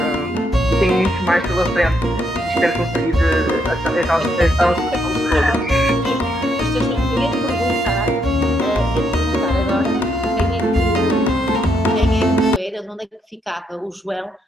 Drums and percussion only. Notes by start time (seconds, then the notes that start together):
0.06 davul high
0.14 davul high
0.25 davul high
0.37 davul high
0.53 davul low
0.72 davul high
0.81 davul high
0.89 davul high
0.97 davul high
1.05 davul high
1.27 davul high
1.44 davul high
1.55 davul high
1.66 davul high
1.75 davul high
1.83 davul low
2.02 davul high
2.11 davul high
2.19 davul high
2.28 davul high
2.36 davul high
2.57 davul high
2.75 davul high
2.86 davul high
2.95 davul high
3.04 davul high
3.13 davul low
3.32 davul high
3.41 davul high
3.49 davul high
3.57 davul high
3.66 davul high
3.86 davul high
4.03 davul high
4.14 davul high
4.25 davul high
4.34 davul high
4.41 davul low
4.51 davul high
4.61 davul high
4.70 davul high
4.78 davul high
4.95 davul high
5.05 davul high
5.15 davul high
5.32 davul high, davul low
5.43 davul high
5.55 davul high
5.62 davul high
5.70 davul low
5.89 davul high
5.97 davul high
6.05 davul high
6.13 davul high
6.20 davul high
6.42 davul high
6.59 davul high
6.70 davul high
6.80 davul high
6.89 davul high
6.98 davul low
7.17 davul high
7.25 davul high
7.33 davul high
7.41 davul high
7.49 davul high
7.70 davul high
7.86 davul high
7.98 davul high
8.08 davul high
8.16 davul high
8.24 davul low
8.42 davul high
8.51 davul high
8.60 davul high
8.68 davul high
8.76 davul high
8.97 davul high
9.13 davul high
9.25 davul high
9.35 davul high
9.44 davul high
9.50 davul low
9.61 davul high
9.69 davul high
9.77 davul high
9.85 davul high
9.94 davul high
10.02 davul high
10.13 davul high
10.24 davul high
10.32 davul high
10.40 davul high, davul low
10.50 davul high
10.60 davul high
10.69 davul high
10.76 davul low
10.95 davul high
11.03 davul high
11.10 davul high
11.26 davul high
11.37 davul high
11.48 davul high
11.64 davul high, davul low
11.74 davul high
11.85 davul high
12.02 davul low
12.22 davul high
12.30 davul high
12.38 davul high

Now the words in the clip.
E tenho muitos mais pela frente. E espero conseguir alcançá-los todos. Os teus sonhos. Eu ia-te perguntar, uh, ia-te perguntar agora quem é que quem é que tu eras, onde é que ficava o João